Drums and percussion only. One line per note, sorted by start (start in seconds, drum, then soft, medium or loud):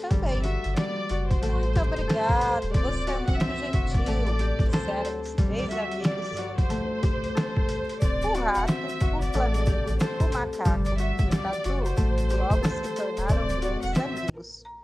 0.11 kick loud
0.11 closed hi-hat medium
0.44 closed hi-hat medium
0.64 closed hi-hat medium
0.76 snare loud
0.76 snare medium
0.76 closed hi-hat medium
1.09 closed hi-hat medium
1.31 kick medium
1.31 closed hi-hat medium
1.43 closed hi-hat medium
1.63 closed hi-hat soft
1.76 kick loud
1.76 closed hi-hat medium
1.96 closed hi-hat soft
2.09 snare loud
2.09 snare medium
2.09 closed hi-hat medium
2.29 kick medium
2.41 closed hi-hat medium
2.62 closed hi-hat medium
2.74 kick loud
2.74 closed hi-hat medium
3.07 closed hi-hat medium
3.28 kick medium
3.28 closed hi-hat medium
3.40 snare loud
3.40 snare medium
3.40 closed hi-hat medium
3.73 kick medium
3.73 closed hi-hat medium
3.94 kick medium
3.94 closed hi-hat soft
4.06 closed hi-hat medium
4.27 closed hi-hat soft
4.39 closed hi-hat medium
4.59 kick medium
4.59 closed hi-hat soft
4.73 snare loud
4.73 closed hi-hat medium
5.05 closed hi-hat medium
5.26 closed hi-hat medium
5.38 kick loud
5.38 closed hi-hat medium
5.59 snare soft
5.59 closed hi-hat soft
5.71 closed hi-hat medium
5.91 closed hi-hat medium
6.04 snare loud
6.04 snare medium
6.04 closed hi-hat medium
6.25 closed hi-hat soft
6.37 closed hi-hat medium
6.58 kick medium
6.58 closed hi-hat soft
6.70 closed hi-hat medium
7.03 kick loud
7.03 closed hi-hat medium
7.24 closed hi-hat soft
7.37 snare loud
7.37 closed hi-hat medium
7.56 kick loud
7.69 closed hi-hat medium
7.89 closed hi-hat medium
8.01 kick loud
8.01 closed hi-hat medium
8.01 shaker medium
8.22 closed hi-hat medium
8.22 shaker medium
8.35 closed hi-hat medium
8.35 shaker medium
8.55 closed hi-hat medium
8.55 shaker medium
8.68 snare loud
8.68 closed hi-hat medium
8.68 shaker medium
8.89 closed hi-hat soft
8.89 shaker medium
9.00 kick medium
9.00 closed hi-hat medium
9.00 shaker medium
9.21 closed hi-hat medium
9.21 shaker soft
9.33 closed hi-hat medium
9.33 shaker medium
9.54 snare soft
9.54 closed hi-hat medium
9.54 shaker medium
9.66 kick loud
9.66 closed hi-hat medium
9.66 shaker medium
9.87 closed hi-hat soft
9.87 shaker soft
10.00 snare loud
10.00 closed hi-hat medium
10.00 shaker medium
10.20 kick loud
10.20 closed hi-hat medium
10.20 shaker medium
10.32 closed hi-hat medium
10.32 shaker soft
10.53 closed hi-hat medium
10.53 shaker soft
10.65 kick loud
10.65 closed hi-hat medium
10.65 shaker medium
10.85 closed hi-hat medium
10.85 shaker medium
10.98 closed hi-hat medium
10.98 shaker medium
11.18 kick medium
11.18 closed hi-hat medium
11.18 shaker medium
11.31 snare loud
11.31 closed hi-hat medium
11.31 shaker medium
11.53 closed hi-hat soft
11.53 shaker medium
11.64 closed hi-hat medium
11.64 shaker medium
11.85 closed hi-hat medium
11.85 shaker soft
11.97 kick medium
11.97 closed hi-hat medium
11.97 shaker medium
12.18 closed hi-hat medium
12.18 shaker medium
12.30 closed hi-hat medium
12.30 shaker medium
12.50 kick loud
12.50 closed hi-hat soft
12.50 shaker soft
12.64 snare loud
12.64 closed hi-hat medium
12.64 shaker medium
12.84 closed hi-hat medium
12.84 shaker medium
12.96 closed hi-hat medium
12.96 shaker soft
13.17 closed hi-hat medium
13.17 shaker soft
13.29 kick loud
13.29 closed hi-hat medium
13.29 shaker medium
13.49 closed hi-hat medium
13.49 shaker medium
13.62 closed hi-hat medium
13.62 shaker soft
13.82 closed hi-hat medium
13.82 shaker medium
13.95 snare loud
13.95 closed hi-hat medium
13.95 shaker medium
14.16 closed hi-hat soft
14.16 shaker medium